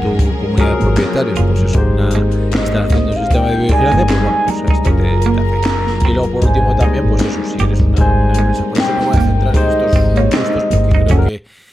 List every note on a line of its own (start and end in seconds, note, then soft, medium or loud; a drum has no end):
0.00 0.15 F#1 medium
0.00 0.59 F3 medium
0.00 0.58 F#3 medium
0.00 1.72 G#3 medium
0.00 1.72 C#4 medium
0.00 0.60 G#4 medium
0.00 1.71 G#4 medium
0.00 0.61 A#4 medium
0.00 1.72 A#4 medium
0.00 0.93 F#5 loud
0.19 kick medium
0.19 closed hi-hat medium
0.19 muted conga soft
0.58 1.57 F3 medium
0.58 1.57 F#3 medium
0.58 0.73 C#4 medium
0.58 1.58 G#4 medium
0.58 1.58 A#4 medium
0.58 muted fingered electric bass stroke soft
0.58 kick medium
0.58 closed hi-hat medium
0.79 0.96 G#1 medium
0.79 closed hi-hat soft
0.79 high conga medium
0.96 snare loud
0.96 clap medium
0.96 closed hi-hat medium
0.96 muted conga soft
0.96 high conga medium
1.35 1.71 F#1 medium
1.35 1.50 F4 medium
1.35 closed hi-hat medium
1.35 high conga medium
1.35 low conga medium
1.56 closed hi-hat soft
1.56 low conga medium
1.73 3.27 G#1 medium
1.73 4.83 D#3 medium
1.73 3.05 G#3 medium
1.73 4.83 C4 medium
1.73 4.83 D#4 medium
1.73 3.05 D#4 medium
1.73 3.06 G4 medium
1.73 kick loud
1.73 closed hi-hat medium
1.73 muted conga soft
1.78 3.06 C5 medium
2.11 closed hi-hat medium
2.11 muted conga soft
2.11 high conga soft
2.15 2.28 G#3 medium
2.32 closed hi-hat soft
2.52 snare loud
2.52 clap medium
2.52 closed hi-hat medium
2.52 muted conga soft
2.52 high conga soft
2.56 3.18 D#5 medium
2.75 high conga medium
2.90 3.06 A#3 medium
2.90 kick medium
2.90 snare soft
2.90 closed hi-hat medium
2.90 muted conga soft
3.12 closed hi-hat soft
3.16 3.32 F5 medium
3.31 3.69 G5 loud
3.31 muted clean electric guitar stroke soft
3.31 kick medium
3.31 closed hi-hat medium
3.31 muted conga soft
3.69 4.69 G3 medium
3.69 4.68 G#3 medium
3.69 3.85 C4 medium
3.69 4.69 D#4 medium
3.69 3.78 D5 medium
3.69 4.51 G#5 medium
3.69 muted fingered electric bass stroke soft
3.69 kick medium
3.69 closed hi-hat medium
3.69 muted conga soft
3.79 4.73 D#5 medium
3.91 4.25 G1 medium
3.91 4.02 A#3 medium
3.91 closed hi-hat soft
3.91 high conga medium
4.08 4.23 C4 medium
4.08 snare loud
4.08 clap medium
4.08 closed hi-hat medium
4.08 high conga medium
4.48 4.88 A#5 loud
4.48 muted clean electric guitar stroke soft
4.48 closed hi-hat medium
4.48 muted conga soft
4.48 high conga medium
4.48 low conga medium
4.67 4.81 D#4 medium
4.67 kick medium
4.67 closed hi-hat soft
4.67 low conga medium
4.85 6.38 F#1 medium
4.85 6.41 F#3 medium
4.85 6.17 F#3 medium
4.85 5.01 C#4 medium
4.85 6.41 F4 medium
4.85 6.17 F4 medium
4.85 6.41 G#4 medium
4.85 6.41 A#4 medium
4.85 kick loud
4.85 closed hi-hat medium
4.85 muted conga soft
4.85 low conga medium
4.89 6.18 G#4 medium
4.89 6.18 A#4 medium
4.89 6.39 A#5 loud
5.22 closed hi-hat medium
5.22 high conga medium
5.26 5.40 A#3 medium
5.62 snare loud
5.62 clap medium
5.62 closed hi-hat medium
5.62 muted conga soft
5.62 high conga soft
5.87 snare soft
5.87 high conga medium
6.00 kick medium
6.00 closed hi-hat medium
6.05 6.18 C4 medium
6.23 closed hi-hat soft
6.42 6.76 G#1 medium
6.42 7.97 D#3 medium
6.42 6.76 G3 medium
6.42 6.75 G#3 medium
6.42 7.97 C4 medium
6.42 6.76 D#4 medium
6.42 7.97 D#4 medium
6.42 6.77 C5 medium
6.42 7.56 G#5 loud
6.42 kick medium
6.42 closed hi-hat medium
6.42 muted conga soft
6.80 7.81 G3 medium
6.80 7.80 G#3 medium
6.80 7.80 D#4 medium
6.80 6.96 D#4 medium
6.80 7.81 D#5 medium
6.80 muted fingered electric bass stroke soft
6.80 kick medium
6.80 closed hi-hat medium
7.02 7.19 G#1 medium
7.02 high conga medium
7.19 snare loud
7.19 clap medium
7.19 closed hi-hat medium
7.19 muted conga soft
7.19 high conga medium
7.58 7.93 G1 medium
7.58 7.73 G4 medium
7.58 closed hi-hat medium
7.58 muted conga soft
7.58 high conga medium
7.58 low conga medium
7.79 kick medium
7.79 low conga medium
7.97 8.50 G#1 medium
7.97 11.07 D#3 medium
7.97 9.29 G3 medium
7.97 9.28 G#3 medium
7.97 11.07 C4 medium
7.97 11.07 D#4 medium
7.97 9.29 D#4 medium
7.97 8.73 G#5 loud
7.97 kick loud
7.97 closed hi-hat medium
7.97 muted conga soft
8.01 9.30 C5 medium
8.34 closed hi-hat medium
8.34 muted conga soft
8.34 high conga medium
8.39 8.52 G#3 medium
8.55 closed hi-hat soft
8.60 muted fingered electric bass stroke soft
8.75 snare loud
8.75 clap medium
8.75 closed hi-hat medium
8.75 muted conga soft
8.75 high conga soft
8.79 9.52 G5 loud
8.97 snare soft
8.97 high conga medium
9.13 9.48 G1 medium
9.13 kick medium
9.13 snare soft
9.13 closed hi-hat medium
9.13 muted conga soft
9.17 9.30 A#3 medium
9.54 10.84 G#3 medium
9.54 10.85 D#4 medium
9.54 10.85 G4 medium
9.54 10.86 C5 medium
9.54 10.18 D#5 loud
9.54 muted clean electric guitar stroke soft
9.54 kick medium
9.54 closed hi-hat medium
9.92 10.27 G#1 medium
9.92 10.09 C4 medium
9.92 kick medium
9.92 closed hi-hat medium
9.92 muted conga soft
10.14 10.28 A#3 medium
10.14 10.33 C#5 medium
10.14 closed hi-hat soft
10.14 high conga medium
10.31 10.47 C4 medium
10.31 11.13 D#5 medium
10.31 snare loud
10.31 clap medium
10.31 closed hi-hat medium
10.31 muted conga soft
10.31 high conga medium
10.55 muted fingered electric bass stroke soft
10.71 11.05 G1 medium
10.71 muted clean electric guitar stroke soft
10.71 closed hi-hat medium
10.71 high conga medium
10.71 low conga medium
10.91 11.05 D#4 medium
10.91 kick medium
10.91 closed hi-hat soft
10.91 low conga medium
11.09 11.29 F#1 loud
11.09 11.29 F3 medium
11.09 11.29 F#3 medium
11.09 11.29 G#3 medium
11.09 11.29 C#4 medium
11.09 11.24 C#4 medium
11.09 11.29 G#4 medium
11.09 11.18 A4 medium
11.09 11.29 A#4 medium
11.09 11.29 F#5 loud
11.09 kick loud
11.09 closed hi-hat medium
11.19 11.29 A#4 medium